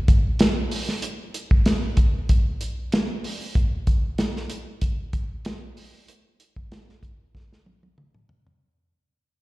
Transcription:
0, 0, Header, 1, 2, 480
1, 0, Start_track
1, 0, Tempo, 630915
1, 782, Time_signature, 4, 2, 24, 8
1, 7160, End_track
2, 0, Start_track
2, 0, Title_t, "Drums"
2, 62, Note_on_c, 9, 42, 69
2, 63, Note_on_c, 9, 36, 92
2, 138, Note_off_c, 9, 42, 0
2, 139, Note_off_c, 9, 36, 0
2, 299, Note_on_c, 9, 42, 82
2, 309, Note_on_c, 9, 38, 107
2, 376, Note_off_c, 9, 42, 0
2, 385, Note_off_c, 9, 38, 0
2, 544, Note_on_c, 9, 46, 83
2, 620, Note_off_c, 9, 46, 0
2, 674, Note_on_c, 9, 38, 36
2, 750, Note_off_c, 9, 38, 0
2, 779, Note_on_c, 9, 42, 94
2, 855, Note_off_c, 9, 42, 0
2, 1022, Note_on_c, 9, 42, 67
2, 1098, Note_off_c, 9, 42, 0
2, 1149, Note_on_c, 9, 36, 95
2, 1225, Note_off_c, 9, 36, 0
2, 1260, Note_on_c, 9, 42, 78
2, 1263, Note_on_c, 9, 38, 99
2, 1336, Note_off_c, 9, 42, 0
2, 1340, Note_off_c, 9, 38, 0
2, 1498, Note_on_c, 9, 42, 83
2, 1501, Note_on_c, 9, 36, 95
2, 1574, Note_off_c, 9, 42, 0
2, 1577, Note_off_c, 9, 36, 0
2, 1744, Note_on_c, 9, 42, 89
2, 1746, Note_on_c, 9, 36, 86
2, 1820, Note_off_c, 9, 42, 0
2, 1822, Note_off_c, 9, 36, 0
2, 1983, Note_on_c, 9, 42, 68
2, 2060, Note_off_c, 9, 42, 0
2, 2224, Note_on_c, 9, 42, 86
2, 2233, Note_on_c, 9, 38, 110
2, 2300, Note_off_c, 9, 42, 0
2, 2310, Note_off_c, 9, 38, 0
2, 2467, Note_on_c, 9, 46, 86
2, 2543, Note_off_c, 9, 46, 0
2, 2704, Note_on_c, 9, 36, 107
2, 2705, Note_on_c, 9, 42, 89
2, 2780, Note_off_c, 9, 36, 0
2, 2781, Note_off_c, 9, 42, 0
2, 2944, Note_on_c, 9, 42, 65
2, 2947, Note_on_c, 9, 36, 83
2, 3020, Note_off_c, 9, 42, 0
2, 3023, Note_off_c, 9, 36, 0
2, 3182, Note_on_c, 9, 42, 81
2, 3186, Note_on_c, 9, 38, 88
2, 3259, Note_off_c, 9, 42, 0
2, 3262, Note_off_c, 9, 38, 0
2, 3320, Note_on_c, 9, 38, 31
2, 3396, Note_off_c, 9, 38, 0
2, 3420, Note_on_c, 9, 42, 83
2, 3496, Note_off_c, 9, 42, 0
2, 3663, Note_on_c, 9, 42, 87
2, 3666, Note_on_c, 9, 36, 83
2, 3739, Note_off_c, 9, 42, 0
2, 3742, Note_off_c, 9, 36, 0
2, 3904, Note_on_c, 9, 42, 70
2, 3905, Note_on_c, 9, 36, 89
2, 3980, Note_off_c, 9, 42, 0
2, 3982, Note_off_c, 9, 36, 0
2, 4146, Note_on_c, 9, 42, 82
2, 4155, Note_on_c, 9, 38, 106
2, 4222, Note_off_c, 9, 42, 0
2, 4231, Note_off_c, 9, 38, 0
2, 4389, Note_on_c, 9, 46, 73
2, 4465, Note_off_c, 9, 46, 0
2, 4628, Note_on_c, 9, 42, 84
2, 4704, Note_off_c, 9, 42, 0
2, 4868, Note_on_c, 9, 42, 65
2, 4944, Note_off_c, 9, 42, 0
2, 4994, Note_on_c, 9, 36, 83
2, 5070, Note_off_c, 9, 36, 0
2, 5110, Note_on_c, 9, 42, 78
2, 5113, Note_on_c, 9, 38, 96
2, 5186, Note_off_c, 9, 42, 0
2, 5189, Note_off_c, 9, 38, 0
2, 5242, Note_on_c, 9, 38, 33
2, 5318, Note_off_c, 9, 38, 0
2, 5346, Note_on_c, 9, 36, 95
2, 5348, Note_on_c, 9, 42, 81
2, 5422, Note_off_c, 9, 36, 0
2, 5425, Note_off_c, 9, 42, 0
2, 5590, Note_on_c, 9, 36, 84
2, 5595, Note_on_c, 9, 38, 53
2, 5666, Note_off_c, 9, 36, 0
2, 5672, Note_off_c, 9, 38, 0
2, 5726, Note_on_c, 9, 38, 51
2, 5802, Note_off_c, 9, 38, 0
2, 5830, Note_on_c, 9, 48, 65
2, 5906, Note_off_c, 9, 48, 0
2, 5958, Note_on_c, 9, 48, 60
2, 6034, Note_off_c, 9, 48, 0
2, 6070, Note_on_c, 9, 47, 80
2, 6146, Note_off_c, 9, 47, 0
2, 6197, Note_on_c, 9, 45, 73
2, 6273, Note_off_c, 9, 45, 0
2, 6308, Note_on_c, 9, 43, 94
2, 6384, Note_off_c, 9, 43, 0
2, 6441, Note_on_c, 9, 43, 90
2, 6517, Note_off_c, 9, 43, 0
2, 7160, End_track
0, 0, End_of_file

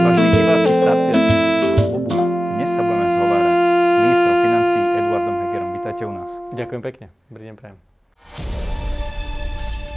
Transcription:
0, 0, Header, 1, 5, 480
1, 0, Start_track
1, 0, Key_signature, -1, "major"
1, 0, Tempo, 321716
1, 249, Time_signature, 12, 3, 24, 8
1, 13304, End_track
2, 0, Start_track
2, 0, Title_t, "Kalimba"
2, 0, Program_c, 0, 108
2, 0, Note_on_c, 0, 65, 73
2, 1, Note_on_c, 0, 53, 75
2, 485, Note_on_c, 0, 69, 93
2, 487, Note_off_c, 0, 53, 0
2, 487, Note_off_c, 0, 65, 0
2, 488, Note_on_c, 0, 72, 77
2, 715, Note_off_c, 0, 69, 0
2, 733, Note_on_c, 0, 69, 69
2, 1202, Note_off_c, 0, 69, 0
2, 1213, Note_off_c, 0, 72, 0
2, 1220, Note_on_c, 0, 69, 67
2, 1465, Note_on_c, 0, 74, 58
2, 1689, Note_on_c, 0, 57, 80
2, 1699, Note_off_c, 0, 69, 0
2, 1934, Note_off_c, 0, 57, 0
2, 2179, Note_on_c, 0, 76, 69
2, 2183, Note_off_c, 0, 74, 0
2, 2416, Note_on_c, 0, 60, 80
2, 2660, Note_on_c, 0, 72, 72
2, 2886, Note_off_c, 0, 60, 0
2, 2901, Note_off_c, 0, 76, 0
2, 2904, Note_on_c, 0, 60, 75
2, 3141, Note_on_c, 0, 53, 74
2, 3206, Note_on_c, 0, 65, 71
2, 3263, Note_on_c, 0, 77, 77
2, 3382, Note_off_c, 0, 72, 0
2, 3383, Note_off_c, 0, 60, 0
2, 10516, Note_off_c, 0, 53, 0
2, 10581, Note_off_c, 0, 65, 0
2, 10638, Note_off_c, 0, 77, 0
2, 13304, End_track
3, 0, Start_track
3, 0, Title_t, "Kalimba"
3, 0, Program_c, 1, 108
3, 0, Note_on_c, 1, 67, 62
3, 265, Note_on_c, 1, 57, 94
3, 265, Note_on_c, 1, 69, 79
3, 494, Note_off_c, 1, 67, 0
3, 494, Note_on_c, 1, 70, 59
3, 740, Note_off_c, 1, 57, 0
3, 961, Note_off_c, 1, 69, 0
3, 979, Note_on_c, 1, 69, 81
3, 1216, Note_off_c, 1, 70, 0
3, 1221, Note_on_c, 1, 72, 70
3, 1458, Note_off_c, 1, 69, 0
3, 1702, Note_on_c, 1, 60, 79
3, 1938, Note_on_c, 1, 76, 55
3, 1940, Note_off_c, 1, 72, 0
3, 2181, Note_off_c, 1, 60, 0
3, 2422, Note_on_c, 1, 67, 73
3, 2657, Note_on_c, 1, 74, 60
3, 2660, Note_off_c, 1, 76, 0
3, 2902, Note_off_c, 1, 67, 0
3, 3138, Note_on_c, 1, 53, 79
3, 3196, Note_on_c, 1, 65, 70
3, 3259, Note_on_c, 1, 77, 77
3, 3380, Note_off_c, 1, 74, 0
3, 10512, Note_off_c, 1, 53, 0
3, 10570, Note_off_c, 1, 65, 0
3, 10633, Note_off_c, 1, 77, 0
3, 13304, End_track
4, 0, Start_track
4, 0, Title_t, "Alto saxophone"
4, 0, Program_c, 2, 65
4, 0, Note_on_c, 2, 65, 104
4, 264, Note_on_c, 2, 64, 102
4, 286, Note_off_c, 2, 65, 0
4, 986, Note_on_c, 2, 60, 82
4, 1008, Note_off_c, 2, 64, 0
4, 1691, Note_off_c, 2, 60, 0
4, 1700, Note_on_c, 2, 64, 89
4, 2842, Note_off_c, 2, 64, 0
4, 3150, Note_on_c, 2, 65, 99
4, 10038, Note_off_c, 2, 65, 0
4, 13304, End_track
5, 0, Start_track
5, 0, Title_t, "Shekere"
5, 255, Note_on_c, 9, 82, 66
5, 404, Note_off_c, 9, 82, 0
5, 490, Note_on_c, 9, 82, 88
5, 639, Note_off_c, 9, 82, 0
5, 974, Note_on_c, 9, 82, 61
5, 1123, Note_off_c, 9, 82, 0
5, 1689, Note_on_c, 9, 82, 61
5, 1838, Note_off_c, 9, 82, 0
5, 1929, Note_on_c, 9, 82, 71
5, 2078, Note_off_c, 9, 82, 0
5, 2411, Note_on_c, 9, 82, 53
5, 2560, Note_off_c, 9, 82, 0
5, 2646, Note_on_c, 9, 82, 80
5, 2795, Note_off_c, 9, 82, 0
5, 3137, Note_on_c, 9, 82, 74
5, 3286, Note_off_c, 9, 82, 0
5, 13304, End_track
0, 0, End_of_file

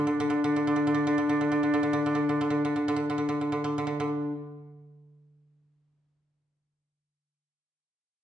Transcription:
0, 0, Header, 1, 4, 480
1, 0, Start_track
1, 0, Tempo, 1224490
1, 1240, Tempo, 1268499
1, 3158, End_track
2, 0, Start_track
2, 0, Title_t, "Recorder"
2, 0, Program_c, 0, 74
2, 0, Note_on_c, 0, 62, 70
2, 1680, Note_off_c, 0, 62, 0
2, 3158, End_track
3, 0, Start_track
3, 0, Title_t, "Koto"
3, 0, Program_c, 1, 107
3, 0, Note_on_c, 1, 50, 41
3, 0, Note_on_c, 1, 57, 41
3, 0, Note_on_c, 1, 62, 42
3, 1655, Note_off_c, 1, 50, 0
3, 1677, Note_off_c, 1, 57, 0
3, 1694, Note_off_c, 1, 62, 0
3, 3158, End_track
4, 0, Start_track
4, 0, Title_t, "Koto"
4, 0, Program_c, 2, 107
4, 27, Note_on_c, 2, 50, 46
4, 77, Note_off_c, 2, 50, 0
4, 78, Note_on_c, 2, 50, 56
4, 116, Note_off_c, 2, 50, 0
4, 117, Note_on_c, 2, 50, 48
4, 172, Note_off_c, 2, 50, 0
4, 173, Note_on_c, 2, 50, 57
4, 219, Note_off_c, 2, 50, 0
4, 221, Note_on_c, 2, 50, 41
4, 262, Note_off_c, 2, 50, 0
4, 264, Note_on_c, 2, 50, 48
4, 296, Note_off_c, 2, 50, 0
4, 298, Note_on_c, 2, 50, 42
4, 339, Note_off_c, 2, 50, 0
4, 341, Note_on_c, 2, 50, 47
4, 369, Note_off_c, 2, 50, 0
4, 370, Note_on_c, 2, 50, 43
4, 417, Note_off_c, 2, 50, 0
4, 419, Note_on_c, 2, 50, 52
4, 461, Note_off_c, 2, 50, 0
4, 462, Note_on_c, 2, 50, 43
4, 506, Note_off_c, 2, 50, 0
4, 507, Note_on_c, 2, 50, 47
4, 551, Note_off_c, 2, 50, 0
4, 553, Note_on_c, 2, 50, 43
4, 593, Note_off_c, 2, 50, 0
4, 594, Note_on_c, 2, 50, 44
4, 638, Note_off_c, 2, 50, 0
4, 639, Note_on_c, 2, 50, 40
4, 679, Note_off_c, 2, 50, 0
4, 681, Note_on_c, 2, 50, 49
4, 716, Note_off_c, 2, 50, 0
4, 717, Note_on_c, 2, 50, 42
4, 756, Note_off_c, 2, 50, 0
4, 757, Note_on_c, 2, 50, 51
4, 806, Note_off_c, 2, 50, 0
4, 808, Note_on_c, 2, 50, 43
4, 841, Note_off_c, 2, 50, 0
4, 843, Note_on_c, 2, 50, 47
4, 897, Note_off_c, 2, 50, 0
4, 898, Note_on_c, 2, 50, 45
4, 943, Note_off_c, 2, 50, 0
4, 945, Note_on_c, 2, 50, 49
4, 980, Note_off_c, 2, 50, 0
4, 981, Note_on_c, 2, 50, 43
4, 1036, Note_off_c, 2, 50, 0
4, 1038, Note_on_c, 2, 50, 45
4, 1080, Note_off_c, 2, 50, 0
4, 1082, Note_on_c, 2, 50, 43
4, 1128, Note_off_c, 2, 50, 0
4, 1130, Note_on_c, 2, 50, 51
4, 1160, Note_off_c, 2, 50, 0
4, 1162, Note_on_c, 2, 50, 45
4, 1213, Note_off_c, 2, 50, 0
4, 1214, Note_on_c, 2, 50, 52
4, 1245, Note_off_c, 2, 50, 0
4, 1246, Note_on_c, 2, 50, 41
4, 1286, Note_off_c, 2, 50, 0
4, 1287, Note_on_c, 2, 50, 46
4, 1333, Note_off_c, 2, 50, 0
4, 1334, Note_on_c, 2, 50, 41
4, 1374, Note_off_c, 2, 50, 0
4, 1376, Note_on_c, 2, 50, 50
4, 1420, Note_off_c, 2, 50, 0
4, 1421, Note_on_c, 2, 50, 47
4, 1472, Note_off_c, 2, 50, 0
4, 1473, Note_on_c, 2, 50, 52
4, 1505, Note_off_c, 2, 50, 0
4, 1507, Note_on_c, 2, 50, 48
4, 1555, Note_off_c, 2, 50, 0
4, 1556, Note_on_c, 2, 50, 55
4, 2835, Note_off_c, 2, 50, 0
4, 3158, End_track
0, 0, End_of_file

